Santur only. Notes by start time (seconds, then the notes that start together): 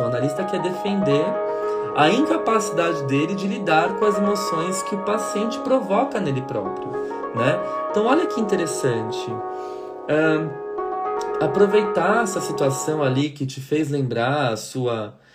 Already playing: C#5 D#5
0.22 F#5
0.37 G#5
0.59 A#5
0.73 G#5
0.87 F#5
1.01 D#5
1.11 C#5
1.22 A#4
1.34 G#4
1.48 A#4
1.62 G#4
1.91 A#4
2.06 C#5
2.15 C#5
2.24 C#5
2.31 C#5
2.38 C#5
2.45 C#5
2.51 C#5
2.60 C#5
2.66 C#5
2.74 C#5
2.81 C#5
3.69 G#4
3.85 A#4
4.01 C#5
4.13 D#5
4.24 C#5
4.35 D#5
4.47 C#5
4.61 C#5
5.14 C#4
5.21 C#4
5.28 C#4
5.36 C#4
5.44 C#4
5.51 C#4
5.60 C#4
5.68 C#4
5.75 C#4
5.83 C#4
5.92 C#4
5.97 C#4
6.04 C#4
6.65 F#4
6.94 G#4
7.10 A#4
7.23 C#5
7.37 C#5
7.46 D#5
7.60 C#5
7.89 A#4
8.08 G#4
8.41 F#4
8.46 F#4
8.56 F#4
8.62 F#4
8.70 F#4
8.78 F#4
8.85 F#4
8.92 F#4
9.00 F#4
9.08 F#4
9.17 F#4
9.30 F#4
9.39 F#4
10.24 G#4
10.78 F#4
10.92 F#4
11.05 G#4
11.17 A#4
11.28 G#4
11.39 F#4
11.54 G#4
11.71 A#4
11.84 G#4
12.09 F#4
12.15 F#4
12.24 F#4
12.32 F#4
12.38 F#4
12.47 F#4
12.54 F#4
12.61 F#4
12.68 F#4